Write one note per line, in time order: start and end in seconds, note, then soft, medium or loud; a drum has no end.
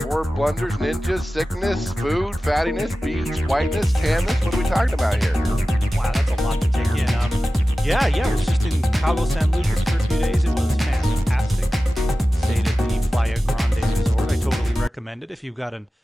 0.00 3.80 D#1 medium
0.00 shaker medium
0.10 0.14 F#2 medium
0.10 shaker medium
0.23 0.35 D#2 medium
0.23 shaker soft
0.34 0.44 A#2 medium
0.46 0.52 F#2 medium
0.46 shaker medium
0.57 0.64 A#2 loud
0.57 shaker medium
0.69 0.75 G#2 loud
0.69 shaker soft
0.80 0.84 F#2 medium
0.80 0.93 A#3 medium
0.80 0.93 D#4 medium
0.80 0.93 F#4 medium
0.93 0.96 D#2 medium
0.93 shaker medium
1.03 1.10 D#2 loud
1.03 shaker medium
1.16 1.22 C#2 medium
1.16 shaker soft
1.39 1.43 C#3 loud
1.39 shaker medium
1.50 1.54 F#2 medium
1.50 shaker medium
1.62 1.75 D#2 medium
1.62 1.82 A#3 medium
1.62 1.82 D#4 medium
1.62 1.82 F#4 loud
1.62 shaker soft
1.73 1.83 A#2 loud
1.86 1.92 F#2 medium
1.86 shaker medium
1.96 2.03 A#2 loud
1.96 shaker medium
2.09 2.15 G#2 loud
2.09 shaker soft
2.20 2.24 F#2 medium
2.32 2.36 D#2 medium
2.32 shaker medium
2.43 2.50 D#2 loud
2.43 shaker medium
2.55 2.61 C#2 medium
2.55 shaker soft
2.66 2.86 A#3 medium
2.66 2.86 D#4 medium
2.66 2.86 A#4 medium
2.79 2.82 C#3 loud
2.79 shaker medium
2.89 2.94 F#2 medium
2.89 shaker medium
3.02 3.05 D#2 medium
3.02 3.57 A#3 medium
3.02 3.57 D#4 medium
3.02 3.57 F#4 medium
3.02 shaker soft
3.13 3.23 D#2 medium
3.25 3.34 D#3 medium
3.25 shaker medium
3.36 3.46 D#2 loud
3.36 shaker medium
3.49 3.52 D#2 medium
3.49 shaker soft
3.59 3.66 D#2 loud
3.59 3.72 A#3 medium
3.59 3.72 D#4 medium
3.59 3.72 A#4 medium
3.72 3.78 F2 medium
3.72 shaker medium
3.82 3.87 F#2 medium
3.82 kick loud
3.82 closed hi-hat medium
3.82 crash loud
3.82 shaker medium
3.95 4.07 D#2 medium
3.95 closed hi-hat soft
3.95 cowbell medium
3.95 shaker soft
4.06 4.25 D#1 loud
4.06 4.16 A#2 loud
4.06 mid tom loud
4.06 open hi-hat loud
4.18 4.24 F#2 medium
4.18 cross-stick medium
4.18 closed hi-hat soft
4.18 shaker medium
4.29 4.36 A#2 loud
4.29 kick loud
4.29 clap loud
4.29 closed hi-hat medium
4.29 cowbell medium
4.29 shaker medium
4.41 4.47 G#2 loud
4.41 cross-stick medium
4.41 closed hi-hat soft
4.41 shaker soft
4.52 4.71 D#1 loud
4.52 4.56 F#2 medium
4.52 4.66 A#3 medium
4.52 4.66 D#4 medium
4.52 4.66 F#4 loud
4.52 clap soft
4.52 open hi-hat medium
4.65 4.68 D#2 medium
4.65 closed hi-hat soft
4.65 cowbell medium
4.65 shaker medium
4.75 4.82 D#2 loud
4.75 kick loud
4.75 closed hi-hat medium
4.75 shaker medium
4.88 4.94 C#2 medium
4.88 closed hi-hat soft
4.88 shaker soft
4.99 5.09 D#2 loud
4.99 open hi-hat loud
4.99 cowbell medium
5.11 5.29 C#2 loud
5.11 5.15 C#3 loud
5.11 closed hi-hat soft
5.11 mid tom medium
5.11 shaker medium
5.22 5.26 F#2 medium
5.22 kick loud
5.22 clap loud
5.22 closed hi-hat medium
5.22 shaker medium
5.34 5.47 D#2 medium
5.34 5.54 A#3 medium
5.34 5.54 D#4 medium
5.34 5.54 F#4 loud
5.34 closed hi-hat soft
5.34 cowbell medium
5.34 shaker soft
5.45 5.64 D#1 medium
5.45 5.56 A#2 loud
5.45 mid tom medium
5.45 open hi-hat medium
5.58 5.64 F#2 medium
5.58 closed hi-hat soft
5.58 shaker medium
5.68 5.75 A#2 loud
5.68 kick loud
5.68 closed hi-hat medium
5.68 cowbell medium
5.68 shaker medium
5.81 5.87 G#2 loud
5.81 closed hi-hat soft
5.81 shaker soft
5.92 6.11 D#1 loud
5.92 5.96 F#2 medium
5.92 mid tom medium
5.92 open hi-hat loud
6.04 6.08 D#2 medium
6.04 cross-stick medium
6.04 closed hi-hat soft
6.04 cowbell medium
6.04 shaker medium
6.15 6.22 D#2 loud
6.15 kick loud
6.15 clap loud
6.15 closed hi-hat medium
6.15 shaker medium
6.27 6.33 C#2 medium
6.27 cross-stick medium
6.27 closed hi-hat soft
6.27 shaker soft
6.38 6.57 D#1 loud
6.38 6.58 A#3 medium
6.38 6.58 D#4 medium
6.38 6.58 A#4 medium
6.38 mid tom medium
6.38 open hi-hat loud
6.38 cowbell medium
6.51 6.54 C#3 loud
6.51 closed hi-hat soft
6.51 shaker medium
6.61 6.66 F#2 medium
6.61 kick loud
6.61 closed hi-hat medium
6.61 shaker medium
6.74 6.86 D#2 medium
6.74 7.29 A#3 medium
6.74 7.29 D#4 medium
6.74 7.29 F#4 medium
6.74 closed hi-hat soft
6.74 cowbell medium
6.74 shaker soft
6.85 6.95 D#2 loud
6.85 6.95 A#2 loud
6.85 mid tom medium
6.85 open hi-hat loud
6.97 7.15 C#2 loud
6.97 7.03 F#2 medium
6.97 closed hi-hat soft
6.97 shaker medium
7.08 7.15 A#2 loud
7.08 kick loud
7.08 clap loud
7.08 closed hi-hat medium
7.08 cowbell medium
7.08 shaker medium
7.20 7.26 G#2 loud
7.20 clap soft
7.20 closed hi-hat soft
7.20 shaker soft
7.31 7.50 D#1 medium
7.31 7.35 F#2 medium
7.31 7.45 A#3 medium
7.31 7.45 D#4 medium
7.31 7.45 A#4 loud
7.31 mid tom medium
7.31 open hi-hat loud
7.44 7.47 D#2 medium
7.44 closed hi-hat soft
7.44 cowbell medium
7.44 shaker medium
7.54 7.61 D#2 loud
7.54 kick loud
7.54 closed hi-hat medium
7.54 shaker medium
7.67 7.73 C#2 medium
7.67 closed hi-hat soft
7.67 shaker soft
7.78 7.97 D#1 loud
7.78 mid tom loud
7.78 open hi-hat loud
7.78 cowbell medium
7.90 7.94 C#3 loud
7.90 cross-stick medium
7.90 closed hi-hat soft
7.90 shaker medium
8.01 8.05 F#2 medium
8.01 kick loud
8.01 clap loud
8.01 closed hi-hat medium
8.01 shaker medium
8.13 8.26 D#2 medium
8.13 cross-stick medium
8.13 closed hi-hat soft
8.13 cowbell medium
8.13 shaker soft
8.24 8.43 D#1 loud
8.24 8.35 A#2 loud
8.24 8.38 A#3 medium
8.24 8.38 D#4 medium
8.24 8.38 F#4 loud
8.24 clap soft
8.24 open hi-hat loud
8.37 8.43 F#2 medium
8.37 closed hi-hat soft
8.37 shaker medium
8.47 8.54 A#2 loud
8.47 kick loud
8.47 closed hi-hat medium
8.47 cowbell medium
8.47 shaker medium
8.60 8.66 G#2 loud
8.60 closed hi-hat soft
8.60 shaker soft
8.71 8.81 D#2 loud
8.71 8.75 F#2 medium
8.71 open hi-hat loud
8.83 9.01 C#2 loud
8.83 8.87 D#2 medium
8.83 closed hi-hat soft
8.83 mid tom medium
8.83 cowbell medium
8.83 shaker medium
8.94 9.01 D#2 loud
8.94 kick loud
8.94 clap loud
8.94 closed hi-hat medium
8.94 shaker medium
9.06 9.12 C#2 medium
9.06 9.26 A#3 medium
9.06 9.26 D#4 medium
9.06 9.26 F#4 loud
9.06 closed hi-hat soft
9.06 shaker soft
9.17 9.36 D#1 medium
9.17 mid tom medium
9.17 open hi-hat loud
9.17 cowbell medium
9.30 9.33 C#3 loud
9.30 closed hi-hat soft
9.30 shaker medium
9.41 9.45 F#2 medium
9.41 kick loud
9.41 closed hi-hat medium
9.41 shaker medium
9.53 9.65 D#2 medium
9.53 closed hi-hat soft
9.53 cowbell medium
9.53 shaker soft
9.64 9.83 D#1 loud
9.64 9.74 A#2 loud
9.64 mid tom loud
9.64 open hi-hat loud
9.76 9.82 F#2 medium
9.76 cross-stick medium
9.76 closed hi-hat soft
9.76 shaker medium
9.87 9.94 A#2 loud
9.87 kick loud
9.87 clap loud
9.87 closed hi-hat medium
9.87 cowbell medium
9.87 shaker medium
9.99 10.05 G#2 loud
9.99 cross-stick medium
9.99 closed hi-hat soft
9.99 shaker soft
10.10 10.29 D#1 loud
10.10 10.14 F#2 medium
10.10 10.30 A#3 medium
10.10 10.31 D#4 medium
10.10 10.30 A#4 medium
10.10 mid tom medium
10.10 open hi-hat loud
10.23 10.26 D#2 medium
10.23 closed hi-hat soft
10.23 cowbell medium
10.23 shaker medium
10.33 10.40 D#2 loud
10.33 kick loud
10.33 closed hi-hat medium
10.33 shaker medium
10.46 10.52 C#2 medium
10.46 11.01 A#3 medium
10.46 11.01 D#4 medium
10.46 11.01 F#4 medium
10.46 closed hi-hat soft
10.46 shaker soft
10.57 10.67 D#2 loud
10.57 mid tom medium
10.57 open hi-hat loud
10.57 cowbell medium
10.69 10.87 C#2 loud
10.69 10.73 C#3 loud
10.69 closed hi-hat soft
10.69 shaker medium
10.80 10.84 F#2 medium
10.80 kick loud
10.80 clap loud
10.80 closed hi-hat medium
10.80 shaker medium
10.92 11.05 D#2 medium
10.92 clap soft
10.92 closed hi-hat soft
10.92 cowbell medium
10.92 shaker soft
11.03 11.22 D#1 medium
11.03 11.14 A#2 loud
11.03 11.17 A#3 medium
11.03 11.17 D#4 medium
11.03 11.17 A#4 medium
11.03 mid tom medium
11.03 open hi-hat medium
11.16 11.22 F#2 medium
11.16 closed hi-hat soft
11.16 shaker medium
11.26 11.33 A#2 loud
11.26 kick loud
11.26 closed hi-hat medium
11.26 shaker medium
11.39 11.45 G#2 loud
11.39 closed hi-hat soft
11.39 cowbell medium
11.39 shaker soft
11.50 11.69 D#1 loud
11.50 11.54 F#2 medium
11.50 mid tom loud
11.50 open hi-hat loud
11.62 11.66 D#2 medium
11.62 cross-stick medium
11.62 closed hi-hat soft
11.62 shaker medium
11.73 11.80 D#2 loud
11.73 kick loud
11.73 clap loud
11.73 closed hi-hat medium
11.73 cowbell medium
11.73 shaker medium
11.85 11.91 C#2 medium
11.85 cross-stick medium
11.85 closed hi-hat soft
11.85 shaker soft
11.96 12.15 D#1 loud
11.96 12.10 A#3 medium
11.96 12.10 D#4 medium
11.96 12.10 F#4 loud
11.96 clap soft
11.96 open hi-hat loud
12.09 12.12 C#3 loud
12.09 closed hi-hat soft
12.09 cowbell medium
12.09 shaker medium
12.19 12.24 F#2 medium
12.19 kick loud
12.19 closed hi-hat medium
12.19 shaker medium
12.32 12.44 D#2 medium
12.32 closed hi-hat soft
12.32 shaker soft
12.43 12.53 D#2 loud
12.43 12.53 A#2 loud
12.43 open hi-hat loud
12.43 cowbell medium
12.55 12.74 C#2 loud
12.55 12.61 F#2 medium
12.55 closed hi-hat soft
12.55 mid tom medium
12.55 shaker medium
12.66 12.73 A#2 loud
12.66 kick loud
12.66 clap loud
12.66 closed hi-hat medium
12.66 shaker medium
12.79 12.85 G#2 medium
12.79 12.98 A#3 medium
12.79 12.98 D#4 medium
12.79 12.98 F#4 loud
12.79 closed hi-hat soft
12.79 cowbell medium
12.79 shaker soft
12.89 13.08 D#1 medium
12.89 12.94 F#2 medium
12.89 mid tom medium
12.89 open hi-hat loud
13.02 13.05 D#2 medium
13.02 closed hi-hat soft
13.02 shaker medium
13.13 13.20 D#2 loud
13.13 kick loud
13.13 closed hi-hat medium
13.13 cowbell medium
13.13 shaker medium
13.25 13.31 C#2 medium
13.25 closed hi-hat soft
13.25 shaker soft
13.36 13.55 D#1 loud
13.36 mid tom medium
13.36 open hi-hat loud
13.48 13.52 C#3 loud
13.48 cross-stick medium
13.48 closed hi-hat soft
13.48 cowbell medium
13.48 shaker medium
13.59 13.63 F#2 medium
13.59 kick loud
13.59 clap loud
13.59 closed hi-hat medium
13.59 shaker medium
13.72 13.84 D#2 medium
13.72 cross-stick medium
13.72 closed hi-hat soft
13.72 shaker soft
13.82 14.01 D#1 loud
13.82 13.93 A#2 loud
13.82 14.03 A#3 medium
13.82 14.03 D#4 medium
13.82 14.03 A#4 medium
13.82 mid tom medium
13.82 open hi-hat medium
13.82 cowbell medium
13.95 14.01 F#2 medium
13.95 closed hi-hat soft
13.95 shaker medium
14.06 14.13 A#2 loud
14.06 kick loud
14.06 closed hi-hat medium
14.06 shaker medium
14.18 14.24 G#2 loud
14.18 14.73 A#3 medium
14.18 14.73 D#4 medium
14.18 14.73 F#4 medium
14.18 closed hi-hat soft
14.18 cowbell medium
14.18 shaker soft
14.29 14.39 D#2 loud
14.29 14.33 F#2 medium
14.29 mid tom medium
14.29 open hi-hat loud
14.41 14.60 C#2 loud
14.41 14.45 D#2 medium
14.41 closed hi-hat soft
14.41 shaker medium
14.52 14.59 D#2 loud
14.52 kick loud
14.52 clap loud
14.52 closed hi-hat medium
14.52 cowbell medium
14.52 shaker medium
14.65 14.71 C#2 medium
14.65 clap soft
14.65 closed hi-hat soft
14.65 shaker soft
14.76 14.87 D#1 medium
14.76 14.87 A#3 medium
14.76 14.87 D#4 medium
14.76 14.87 A#4 loud
14.76 mid tom medium
14.76 open hi-hat medium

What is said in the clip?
More blunders, ninjas, sickness, food, fattiness, beach, whiteness, tanness. What are we talking about here? Wow, that's a lot to take in. Um, yeah, yeah, I was just in Cabo San Lucas for a few days. It was fantastic. Stayed at the Playa Grande Resort. I totally recommend it if you've got a